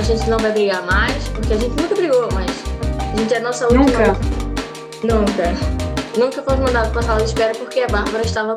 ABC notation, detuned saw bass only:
X:1
M:4/4
L:1/16
Q:"Swing 16ths" 1/4=172
K:Fdor
V:1 name="Detuned saw bass" clef=bass
C,,3 G,,, z6 C,,2 G,,,4- | G,,,3 G,,, z8 z2 C,, z | C,,3 G,,, z6 C,,2 G,,,4- | G,,,3 G,,, z8 z2 C,, z |
F,,3 C,, z6 F,,2 C,,4- | C,,3 C,, z8 z2 F,, z |]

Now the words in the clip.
gente não vai brigar mais, porque a gente nunca brigou, mas a gente é a nossa última Nunca. luta. Nunca. Nunca fomos mandados para a sala de espera porque a Bárbara estava